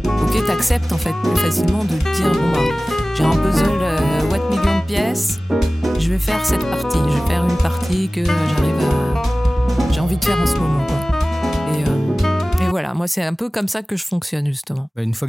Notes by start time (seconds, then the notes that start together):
0.04 G#1 F#3 G#3 B3 D#4 G#4, kick, ride
0.08 F#4
0.16 snare
0.26 snare
0.37 B1 G#4, kick, hi-hat pedal, ride
0.48 snare
0.58 snare, ride
0.70 D#2, kick, ride
0.82 snare
0.91 snare
1.02 G#2 F#4, kick, ride
1.23 F#3 G#3 B3 D#4 G#4, snare
1.35 F#2 G#4, kick, hi-hat pedal, ride
1.57 F#3 G#3 B3 D#4 G#4
1.68 E2, kick, ride
1.79 snare
1.90 snare
2.00 D#2, kick, ride
2.05 G4
2.22 D#3 G3 A#3 C#4 G4 G#4
2.33 C#2, kick, hi-hat pedal, ride
2.38 A#4
2.46 A#1
2.54 G1 D#3 G3 A#3 C#4 G4 B4, ride
2.66 B1 A#4, kick
2.77 snare
2.87 G#4, snare, ride
2.98 A#1, kick, ride
3.04 G4
3.19 D#3 G3 A#3 C#4 E4 G4
3.32 G1 D#4, kick, hi-hat pedal, ride
3.54 D#3 G3 A#3 C#4 D4 A#4
3.65 B1, kick, ride
3.69 C#4
3.90 D#4
3.97 C#2 G#3 B3 C#4 E4 G#4, kick, ride
4.03 E4
4.08 B1
4.18 G#1, snare
4.22 G#3
4.30 D#2, kick, hi-hat pedal, ride
4.35 B3
4.51 snare, ride
4.57 D#4
4.63 E2 E4, kick, ride
4.96 G#2 F#3 G#3 B3 D#4 G#4, kick, ride
5.29 F#2, kick, ride
5.50 G3 A#3 C#4 D#4 A#4
5.62 D#2, kick, hi-hat pedal, ride
5.83 G#3 B3 D#4 F#4 B4, snare
5.95 G#1, kick, ride
6.27 A#1 D#4, kick, snare, hi-hat pedal, ride
6.48 G#3 B3 D#4 F#4 B4, kick, ride
6.60 B1 C#4, kick, ride
6.83 B3
6.93 C#2 G#3 B3 C#4 E4 B4, kick, ride
7.14 A#3, snare
7.26 D#2 B3, kick, ride
7.48 snare
7.59 E2, kick, hi-hat pedal, ride
7.70 snare
7.80 snare, ride
7.92 G#2, kick, ride
8.25 F#2 D#4, kick, hi-hat pedal, ride
8.36 snare
8.46 snare, ride
8.57 E2 G3 A3 C4 E4 A4, kick, ride
8.62 C#4
8.79 F#3 G#3 B3 D#4 G#4, snare
8.91 D#2, kick, ride
9.12 A#3, kick
9.23 A#1 B3, kick, snare, hi-hat pedal, ride
9.45 kick, ride
9.57 B1
9.68 snare
9.77 E3 G#3 B3 C#4 G#4, snare
9.90 C#2, kick, crash
10.22 A#1, kick, snare, hi-hat pedal, ride
10.26 G#4
10.43 E3 G#3 B3 C#4 G#4, kick
10.55 B1 F#4, kick, ride
10.79 E4
10.88 C#2, kick, snare, ride
11.09 D#4, muted upright bass stroke, kick
11.20 D#2 E4, kick, hi-hat pedal, ride
11.31 snare
11.41 E3 G#3 B3 C#4 G#4, snare
11.53 E2, kick, hi-hat pedal, ride
11.74 ride
11.85 G#2 G3 A3 C4 E4 A4, kick, ride
12.07 F#3 G#3 B3 D#4 G#4
12.18 F#2, kick, hi-hat pedal, ride
12.23 D#4
12.40 F4, ride
12.52 E2 F#4, kick, ride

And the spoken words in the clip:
ok t'acceptes en fait plus facilement de te dire bon bah j'ai un puzzle euh, what million de pièces. Je vais faire cette partie. Je vais faire une partie que j'arrive à j'ai envie de faire en ce moment quoi. Et euh, et voilà moi c'est un peu comme ça que je fonctionne justement Bah, Une fois